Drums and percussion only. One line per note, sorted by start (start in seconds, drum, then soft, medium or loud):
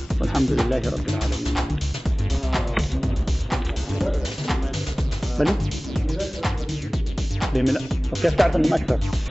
0.10 kick loud
0.10 closed hi-hat loud
0.10 closed hi-hat medium
0.23 closed hi-hat soft
0.35 snare medium
0.35 closed hi-hat medium
0.35 open hi-hat loud
0.48 snare soft
0.48 closed hi-hat soft
0.48 mid tom medium
0.58 kick loud
0.58 snare loud
0.58 clap loud
0.58 closed hi-hat medium
0.72 closed hi-hat soft
0.84 closed hi-hat medium
0.84 open hi-hat loud
0.84 mid tom loud
0.97 closed hi-hat soft
1.08 snare loud
1.08 closed hi-hat medium
1.08 mid tom medium
1.21 snare loud
1.21 clap soft
1.21 closed hi-hat medium
1.21 open hi-hat medium
1.32 snare loud
1.32 closed hi-hat medium
1.32 open hi-hat loud
1.45 snare loud
1.45 closed hi-hat medium
1.45 closed hi-hat soft
1.57 snare loud
1.57 clap loud
1.57 closed hi-hat medium
1.70 closed hi-hat soft
1.70 mid tom loud
1.81 closed hi-hat medium
1.81 open hi-hat loud
1.94 snare loud
1.94 closed hi-hat soft
1.94 closed hi-hat medium
2.06 kick loud
2.06 closed hi-hat medium
2.19 closed hi-hat soft
2.30 closed hi-hat medium
2.30 open hi-hat loud
2.43 snare soft
2.43 closed hi-hat soft
2.54 kick loud
2.54 snare loud
2.54 clap loud
2.54 closed hi-hat medium
2.67 closed hi-hat soft
2.79 closed hi-hat medium
2.79 open hi-hat loud
2.79 mid tom loud
2.92 closed hi-hat soft
3.03 kick loud
3.03 closed hi-hat medium
3.16 closed hi-hat soft
3.28 kick medium
3.28 closed hi-hat medium
3.28 open hi-hat loud
3.41 closed hi-hat soft
3.52 kick loud
3.52 snare loud
3.52 clap loud
3.52 closed hi-hat medium
3.65 closed hi-hat soft
3.76 open hi-hat medium
3.76 open hi-hat loud
3.89 closed hi-hat soft
4.01 kick loud
4.01 closed hi-hat medium
4.14 closed hi-hat soft
4.25 snare loud
4.25 closed hi-hat medium
4.25 open hi-hat loud
4.31 snare medium
4.31 closed hi-hat medium
4.38 snare medium
4.38 closed hi-hat medium
4.38 closed hi-hat soft
4.38 mid tom medium
4.44 snare medium
4.44 closed hi-hat medium
4.49 kick loud
4.49 snare loud
4.49 clap loud
4.49 closed hi-hat medium
4.62 closed hi-hat soft
4.73 snare loud
4.73 closed hi-hat medium
4.73 open hi-hat loud
4.73 mid tom medium
4.86 snare loud
4.86 closed hi-hat medium
4.86 closed hi-hat soft
4.98 kick loud
4.98 snare loud
4.98 closed hi-hat medium
4.98 mid tom medium
5.11 snare loud
5.11 closed hi-hat medium
5.11 open hi-hat medium
5.22 kick medium
5.22 snare medium
5.22 closed hi-hat medium
5.22 open hi-hat loud
5.35 closed hi-hat soft
5.47 kick loud
5.47 snare loud
5.47 clap loud
5.47 closed hi-hat medium
5.47 closed hi-hat loud
5.60 closed hi-hat soft
5.60 mid tom medium
5.71 closed hi-hat medium
5.71 open hi-hat loud
5.84 closed hi-hat soft
5.95 kick loud
5.95 closed hi-hat medium
6.09 closed hi-hat soft
6.19 closed hi-hat medium
6.19 open hi-hat loud
6.33 snare soft
6.33 closed hi-hat soft
6.44 kick loud
6.44 snare loud
6.44 clap loud
6.44 closed hi-hat medium
6.58 closed hi-hat soft
6.69 closed hi-hat medium
6.69 open hi-hat loud
6.69 mid tom medium
6.82 closed hi-hat soft
6.93 kick loud
6.93 closed hi-hat medium
7.06 closed hi-hat soft
7.18 kick medium
7.18 closed hi-hat medium
7.18 open hi-hat loud
7.31 closed hi-hat soft
7.42 kick loud
7.42 snare loud
7.42 clap loud
7.42 closed hi-hat medium
7.42 closed hi-hat loud
7.55 closed hi-hat soft
7.66 open hi-hat loud
7.66 open hi-hat medium
7.79 closed hi-hat soft
7.91 kick loud
7.91 closed hi-hat medium
8.04 closed hi-hat soft
8.15 snare medium
8.15 closed hi-hat medium
8.15 open hi-hat loud
8.28 snare soft
8.28 closed hi-hat soft
8.28 mid tom medium
8.39 kick loud
8.39 snare loud
8.39 clap loud
8.39 closed hi-hat medium
8.53 closed hi-hat soft
8.64 closed hi-hat medium
8.64 open hi-hat loud
8.64 mid tom medium
8.77 closed hi-hat soft
8.88 kick loud
8.88 closed hi-hat medium
8.88 mid tom medium
9.01 snare soft
9.01 open hi-hat medium
9.13 kick medium
9.13 snare medium
9.13 closed hi-hat medium
9.13 open hi-hat loud